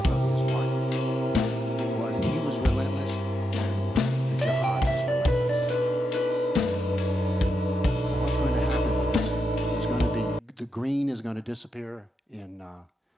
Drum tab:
RD |xxxxxxxxxxxx|xxxxxxxxxxxx|
SD |---o----oo-o|---o-----o--|
BD |o-----o----o|o----oo----o|